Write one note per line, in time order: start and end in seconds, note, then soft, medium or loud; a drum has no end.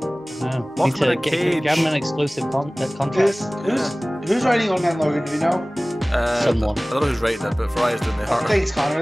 0.00 0.12 D#3 medium
0.00 0.12 A#3 medium
0.00 0.13 C4 medium
0.00 1.98 D#4 medium
0.00 0.16 D#4 loud
0.00 1.98 G4 medium
0.00 0.16 G4 medium
0.00 0.13 G4 medium
0.00 0.16 D5 loud
0.00 2.00 A#5 medium
0.00 closed hi-hat soft
0.26 muted clean electric guitar stroke soft
0.26 open hi-hat medium
0.40 0.55 D#3 medium
0.40 0.55 A#3 medium
0.40 0.55 C4 medium
0.40 0.66 D#4 medium
0.40 0.55 G4 medium
0.40 0.66 G4 medium
0.40 0.66 C5 medium
0.40 closed hi-hat medium
0.52 closed hi-hat soft
0.76 0.87 D#3 medium
0.76 0.87 A#3 medium
0.76 0.87 C4 medium
0.76 0.88 G4 medium
0.76 open hi-hat medium
0.91 muted clean electric guitar stroke soft
0.91 closed hi-hat medium
1.01 1.12 D#3 medium
1.01 1.12 A#3 medium
1.01 1.12 C4 medium
1.01 1.13 G4 loud
1.01 closed hi-hat soft
1.16 1.27 D#4 loud
1.16 1.27 G4 loud
1.16 1.27 C5 loud
1.27 open hi-hat medium
1.40 1.55 D#3 medium
1.40 1.55 A#3 medium
1.40 1.55 C4 medium
1.40 1.55 A#4 loud
1.40 muted clean electric guitar stroke soft
1.40 closed hi-hat medium
1.51 1.66 D#4 medium
1.51 1.66 G4 medium
1.51 1.66 C5 medium
1.51 closed hi-hat medium
1.76 1.93 D#3 medium
1.76 1.93 A#3 medium
1.76 1.93 C4 medium
1.76 1.91 D#4 medium
1.76 1.91 G4 medium
1.76 1.94 G4 medium
1.76 1.91 C5 medium
1.76 open hi-hat medium
1.91 closed hi-hat medium
2.01 2.12 D#3 medium
2.01 5.97 G#3 medium
2.01 2.12 G#3 medium
2.01 2.13 C4 medium
2.01 2.16 G4 loud
2.01 2.13 G4 medium
2.01 2.16 G#4 medium
2.01 2.16 C5 loud
2.01 4.00 G5 medium
2.01 4.00 C6 medium
2.01 closed hi-hat medium
2.26 muted clean electric guitar stroke soft
2.26 open hi-hat medium
2.40 2.55 D#3 medium
2.40 2.55 G#3 medium
2.40 2.55 C4 medium
2.40 2.66 G4 medium
2.40 2.55 G4 medium
2.40 2.66 G#4 medium
2.40 2.66 C5 medium
2.40 closed hi-hat medium
2.52 closed hi-hat soft
2.76 2.87 D#3 medium
2.76 2.87 G#3 medium
2.76 2.87 C4 medium
2.76 2.88 G4 medium
2.76 open hi-hat medium
2.91 muted clean electric guitar stroke soft
2.91 closed hi-hat medium
3.01 3.12 D#3 medium
3.01 3.12 G#3 medium
3.01 3.12 C4 medium
3.01 3.13 G4 loud
3.01 closed hi-hat soft
3.15 3.26 G4 loud
3.15 3.27 G#4 loud
3.15 3.27 C5 loud
3.27 open hi-hat medium
3.40 3.54 D#3 medium
3.40 3.54 G#3 medium
3.40 3.55 C4 medium
3.40 3.55 G#4 loud
3.40 muted clean electric guitar stroke soft
3.40 closed hi-hat medium
3.51 3.66 G4 medium
3.51 3.66 G#4 medium
3.51 3.66 C5 medium
3.51 closed hi-hat soft
3.76 3.93 D#3 medium
3.76 3.93 G#3 medium
3.76 3.93 C4 medium
3.76 3.93 G4 medium
3.76 3.91 G4 medium
3.76 3.91 G#4 medium
3.76 3.91 C5 medium
3.76 open hi-hat medium
3.91 closed hi-hat medium
4.01 4.12 D#3 medium
4.01 4.12 G#3 medium
4.01 4.12 C4 medium
4.01 4.16 F4 loud
4.01 4.13 F4 medium
4.01 4.16 G#4 loud
4.01 4.16 D#5 loud
4.01 6.00 F5 medium
4.01 closed hi-hat soft
4.27 muted clean electric guitar stroke soft
4.27 open hi-hat medium
4.40 4.55 D#3 medium
4.40 4.55 G#3 medium
4.40 4.55 C4 medium
4.40 4.66 F4 medium
4.40 4.55 F4 loud
4.40 4.66 G#4 medium
4.40 4.66 D5 medium
4.40 closed hi-hat medium
4.52 closed hi-hat soft
4.76 4.87 D#3 medium
4.76 4.87 G#3 medium
4.76 4.88 C4 medium
4.76 4.88 F4 medium
4.76 open hi-hat medium
4.91 muted clean electric guitar stroke soft
4.91 closed hi-hat medium
5.01 5.12 D#3 medium
5.01 5.12 G#3 medium
5.01 5.13 C4 medium
5.01 5.13 F4 loud
5.01 closed hi-hat soft
5.15 5.27 F4 loud
5.15 5.27 G#4 medium
5.15 5.26 D#5 loud
5.27 5.40 D#5 medium
5.27 open hi-hat loud
5.40 5.55 D#3 medium
5.40 5.55 G#3 medium
5.40 5.55 C4 medium
5.40 5.55 G4 loud
5.40 muted clean electric guitar stroke soft
5.40 closed hi-hat medium
5.51 5.66 F4 medium
5.51 5.66 G#4 medium
5.51 5.66 F5 medium
5.51 closed hi-hat medium
5.76 5.93 D#3 medium
5.76 5.93 G#3 medium
5.76 5.93 C4 medium
5.76 5.91 F4 medium
5.76 5.93 F4 medium
5.76 5.91 G#4 medium
5.76 5.91 D5 medium
5.76 6.00 G#5 medium
5.76 open hi-hat medium
5.90 closed hi-hat medium
6.01 6.10 D#2 loud
6.01 6.12 D#3 medium
6.01 6.12 A#3 medium
6.01 6.12 C4 medium
6.01 6.21 D#4 loud
6.01 6.13 G4 medium
6.01 6.21 G4 medium
6.01 8.98 G4 medium
6.01 6.22 C5 loud
6.01 8.98 D#5 medium
6.01 8.00 C6 medium
6.01 kick loud
6.01 snare soft
6.01 closed hi-hat soft
6.16 6.22 D#2 medium
6.26 6.35 D#2 medium
6.26 open hi-hat loud
6.40 6.55 D#3 medium
6.40 6.55 A#3 medium
6.40 6.55 C4 medium
6.40 6.66 D#4 medium
6.40 6.66 G4 medium
6.40 6.55 G4 loud
6.40 6.66 C5 medium
6.40 snare soft
6.40 closed hi-hat medium
6.51 kick loud
6.51 closed hi-hat medium
6.66 tambourine soft
6.76 6.85 D#2 loud
6.76 6.87 D#3 medium
6.76 6.87 A#3 medium
6.76 6.88 C4 medium
6.76 6.88 G4 medium
6.76 snare medium
6.76 open hi-hat medium
6.90 muted clean electric guitar stroke soft
6.90 closed hi-hat medium
6.90 tambourine medium
7.01 7.10 C2 medium
7.01 7.12 D#3 medium
7.01 7.12 A#3 medium
7.01 7.12 C4 medium
7.01 7.34 D#4 medium
7.01 7.34 G4 medium
7.01 7.13 G4 loud
7.01 7.34 A#4 medium
7.01 kick loud
7.01 snare medium
7.01 closed hi-hat medium
7.27 open hi-hat loud
7.40 7.47 C2 medium
7.40 7.55 D#3 loud
7.40 7.55 A#3 medium
7.40 7.55 C4 medium
7.40 7.55 A#4 loud
7.40 closed hi-hat medium
7.40 tambourine medium
7.52 kick loud
7.52 closed hi-hat medium
7.65 7.84 D#4 medium
7.65 7.84 G4 medium
7.65 7.84 C5 medium
7.65 tambourine soft
7.76 7.85 A#1 medium
7.76 7.93 D#3 medium
7.76 7.93 A#3 medium
7.76 7.93 C4 medium
7.76 7.93 G4 medium
7.76 snare medium
7.76 open hi-hat medium
7.90 closed hi-hat medium
7.90 tambourine medium
8.01 8.10 D#2 loud
8.01 8.12 D#3 medium
8.01 8.12 A#3 medium
8.01 8.12 C4 medium
8.01 8.21 D#4 loud
8.01 8.21 G4 loud
8.01 8.13 G4 loud
8.01 8.21 C5 loud
8.01 8.98 A#5 medium
8.01 kick loud
8.01 snare medium
8.01 closed hi-hat soft
8.16 8.23 D#2 medium
8.16 tambourine soft
8.27 8.35 D#2 loud
8.27 open hi-hat loud
8.40 8.54 D#3 medium
8.40 8.55 A#3 medium
8.40 8.55 C4 medium
8.40 8.65 D#4 medium
8.40 8.66 G4 medium
8.40 8.55 G4 loud
8.40 8.66 C5 medium
8.40 closed hi-hat medium
8.40 tambourine medium
8.52 kick loud
8.52 closed hi-hat soft
8.65 tambourine soft
8.76 8.85 D#2 loud
8.76 8.87 D#3 medium
8.76 8.87 A#3 medium
8.76 8.87 C4 medium
8.76 8.87 G4 medium
8.76 snare medium
8.76 open hi-hat loud
8.90 muted clean electric guitar stroke soft
8.90 closed hi-hat medium
8.90 tambourine medium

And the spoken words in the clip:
I know. Lock Need him in a get, cage. get him an exclusive con- uh, contract. Is, who's who's writing Old Man Logan? Do we know? Uh, Someone. I don't know who's writing it, but Fariah's doing the Oh, art. thanks, Connor.